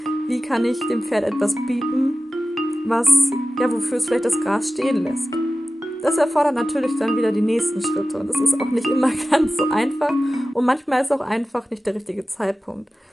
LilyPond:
\new Staff \with { instrumentName = "Marimba" } { \time 7/8 \key dis \minor \tempo 4 = 120 dis'4 eis'8 dis'4 cis'8 b8 | dis'4 eis'8 dis'4 cis'8 b8 | dis'4 eis'8 dis'4 cis'8 b8 | e'4 fis'8 e'4 dis'8 cis'8 |
dis'4 eis'8 dis'4 cis'8 b8 | dis'4 eis'8 dis'4 cis'8 b8 | }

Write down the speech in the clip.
Wie kann ich dem Pferd etwas bieten, was, ja, wofür es vielleicht das Gras stehen lässt? Das erfordert natürlich dann wieder die nächsten Schritte und das ist auch nicht immer ganz so einfach und manchmal ist auch einfach nicht der richtige Zeitpunkt.